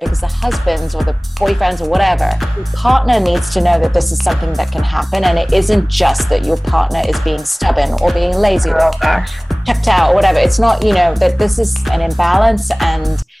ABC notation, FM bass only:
X:1
M:4/4
L:1/8
Q:"Swing 16ths" 1/4=127
K:Em
V:1 name="FM bass" clef=bass
E,,,8 | A,,,6- A,,, C,,- | C,,6- C,, G,,,- | G,,,6- G,,, z |
E,,,8 | A,,,6- A,,, C,,- | C,,6- C,, G,,, |]